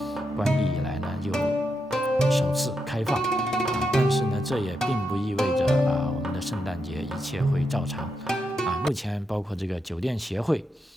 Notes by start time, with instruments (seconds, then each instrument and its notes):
Already playing: cello section D2, oud D4
0.17 darbuka tek
0.45 oud D#4, darbuka dum
1.03 darbuka tek
1.34 oud D4, darbuka tek
1.91 oud C4, darbuka tek
2.19 cello section D2, oud D4, darbuka dum
2.77 darbuka tek
3.07 oud F#4, darbuka tek
3.16 oud F#4
3.24 oud F#4
3.32 oud F#4
3.36 oud F#4, darbuka ka
3.47 oud F#4
3.53 oud F#4
3.60 oud F#4
3.65 oud F#4, darbuka tek
3.74 oud F#4
3.81 oud F#4
3.93 oud G4, darbuka dum
4.52 darbuka tek
4.81 oud F#4, darbuka tek
5.38 oud C4, darbuka tek
5.66 cello section D2, oud D4, darbuka dum
6.25 darbuka tek
6.53 darbuka tek
6.83 darbuka ka
7.11 darbuka tek
7.40 darbuka dum
7.98 darbuka tek
8.27 oud G4, darbuka tek
8.56 oud F#4, darbuka ka
8.85 darbuka tek